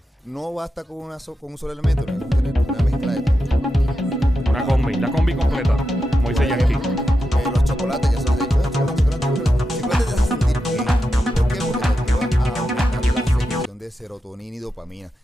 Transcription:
1.84 acid bass C#3, string machine C#3 B3 E5, ambient pad C#4, kick, closed hi-hat
1.97 acid bass C#3, closed hi-hat
2.06 acid bass F#3, ambient pad B4, closed hi-hat
2.21 acid bass C#4, ambient pad F#4, closed hi-hat
2.32 acid bass C#4, kick, closed hi-hat
2.39 ambient pad E5
2.45 acid bass C#3, closed hi-hat
2.55 acid bass C#2, closed hi-hat
2.69 acid bass C#4, closed hi-hat
2.79 acid bass C#3, kick, closed hi-hat
2.93 acid bass C#3, closed hi-hat
3.03 acid bass F#3, closed hi-hat
3.16 acid bass C#4, closed hi-hat
3.20 ambient pad G#5
3.27 acid bass C#4, kick, closed hi-hat
3.40 acid bass C#3, closed hi-hat
3.51 acid bass C#2, closed hi-hat
3.64 acid bass C#4, closed hi-hat
3.75 acid bass C#3, kick, closed hi-hat
3.88 acid bass C#3, closed hi-hat
3.98 acid bass F#3, closed hi-hat
4.12 acid bass C#4, closed hi-hat
4.22 acid bass C#4, kick, closed hi-hat
4.36 acid bass C#3, closed hi-hat
4.46 acid bass C#2, closed hi-hat
4.59 acid bass C#4, closed hi-hat
4.70 acid bass C#3, kick, closed hi-hat
4.83 acid bass C#3, closed hi-hat
4.93 acid bass F#3, closed hi-hat
5.07 acid bass C#4, closed hi-hat
5.17 acid bass C#4, kick, closed hi-hat
5.31 acid bass C#3, closed hi-hat
5.41 acid bass C#2, closed hi-hat
5.55 acid bass C#4, closed hi-hat
5.65 acid bass C#3, kick, closed hi-hat
5.78 acid bass C#3, closed hi-hat
5.89 acid bass F#3, closed hi-hat
6.02 acid bass C#4, closed hi-hat
6.13 acid bass C#4, kick, closed hi-hat
6.26 acid bass C#3, closed hi-hat
6.36 acid bass C#2, closed hi-hat
6.50 acid bass C#4, closed hi-hat
6.60 acid bass C#3, kick, closed hi-hat
6.74 acid bass C#3, closed hi-hat
6.84 acid bass F#3, closed hi-hat
6.97 acid bass C#4, closed hi-hat
7.08 acid bass C#4, kick, closed hi-hat
7.21 acid bass C#3, closed hi-hat
7.32 acid bass C#2, closed hi-hat
7.45 acid bass C#4, closed hi-hat
7.55 acid bass C#3, kick, closed hi-hat
7.69 acid bass C#3, closed hi-hat
7.79 acid bass F#3, closed hi-hat
7.93 acid bass C#4, closed hi-hat
8.03 acid bass C#4, kick, closed hi-hat
8.17 acid bass C#3, closed hi-hat
8.27 acid bass C#2, closed hi-hat
8.40 acid bass C#4, closed hi-hat
8.51 acid bass C#3, kick, closed hi-hat
8.64 acid bass C#3, closed hi-hat
8.74 acid bass C#3, closed hi-hat
8.88 acid bass E3, closed hi-hat
8.98 acid bass C#3, kick, closed hi-hat
9.12 acid bass E3, closed hi-hat
9.22 acid bass C#3, closed hi-hat
9.36 acid bass C#4, closed hi-hat
9.46 acid bass B2, string machine B2 A3 B4, kick, closed hi-hat
9.59 acid bass B2, closed hi-hat
9.70 acid bass E3, closed hi-hat, open hi-hat
9.83 acid bass B3, closed hi-hat
9.93 acid bass B3, kick, snare, clap, closed hi-hat
10.07 acid bass B2, closed hi-hat
10.17 acid bass B1, ambient pad A5, closed hi-hat, open hi-hat
10.31 acid bass B3, closed hi-hat
10.41 acid bass B2, kick, closed hi-hat
10.55 acid bass B2, closed hi-hat
10.65 acid bass E3, closed hi-hat, open hi-hat
10.78 acid bass B3, closed hi-hat
10.88 acid bass B3, kick, snare, clap, closed hi-hat
11.02 acid bass B2, closed hi-hat
11.12 acid bass B1, snare, closed hi-hat, open hi-hat
11.26 acid bass B3, snare, closed hi-hat
11.36 acid bass B2, kick, closed hi-hat
11.50 acid bass B2, closed hi-hat
11.60 acid bass E3, closed hi-hat, open hi-hat
11.74 acid bass B3, closed hi-hat
11.83 acid bass B3, kick, snare, clap, closed hi-hat
11.97 acid bass B2, closed hi-hat
12.08 acid bass B1, closed hi-hat, open hi-hat
12.21 acid bass B3, closed hi-hat
12.31 acid bass B2, kick, closed hi-hat
12.45 acid bass B2, closed hi-hat
12.55 acid bass E3, closed hi-hat, open hi-hat
12.69 acid bass B3, closed hi-hat
12.79 acid bass B3, kick, snare, clap, closed hi-hat
12.93 acid bass B2, closed hi-hat
13.03 acid bass B1, snare, closed hi-hat, open hi-hat
13.16 acid bass B3, closed hi-hat
13.27 acid bass B2, string machine G#3, kick, closed hi-hat
13.40 acid bass B2, closed hi-hat
13.51 acid bass E3, closed hi-hat, open hi-hat

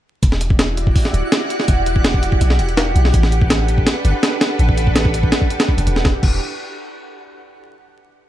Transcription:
0.23 808-style bass E1, string machine E4 F#4 G4 D5, synth texture F#5, kick, closed hi-hat
0.32 snare
0.41 closed hi-hat
0.50 kick
0.59 snare, closed hi-hat
0.77 closed hi-hat
0.87 kick
0.96 kick, open hi-hat
1.05 snare
1.14 808-style bass D1, closed hi-hat
1.32 snare, closed hi-hat
1.50 closed hi-hat
1.60 snare
1.68 808-style bass E1, kick, closed hi-hat
1.86 closed hi-hat
1.96 kick
2.04 snare, closed hi-hat
2.14 kick
2.23 closed hi-hat
2.32 kick
2.41 808-style bass B1, closed hi-hat
2.50 snare
2.59 808-style bass E1, closed hi-hat
2.69 closed hi-hat
2.77 snare, closed hi-hat
2.96 808-style bass B1, closed hi-hat
3.05 snare
3.14 808-style bass A1, string machine D4 A4 B4, kick, closed hi-hat
3.23 snare
3.32 closed hi-hat
3.42 kick
3.50 snare, closed hi-hat
3.68 closed hi-hat
3.78 kick
3.87 snare, closed hi-hat
4.05 808-style bass G1, closed hi-hat
4.23 snare, closed hi-hat
4.41 snare, closed hi-hat
4.59 808-style bass A1, closed hi-hat
4.69 kick
4.78 closed hi-hat
4.87 kick
4.96 snare, closed hi-hat
5.05 kick
5.14 closed hi-hat
5.23 kick
5.32 snare, closed hi-hat
5.41 kick
5.50 closed hi-hat
5.60 snare, closed hi-hat
5.68 kick
5.78 808-style bass E1, closed hi-hat
5.87 808-style bass E1, closed hi-hat
5.96 snare
6.05 808-style bass E1, string machine E4 F#4 G4 D5, kick, snare
6.23 808-style bass E1, kick, crash

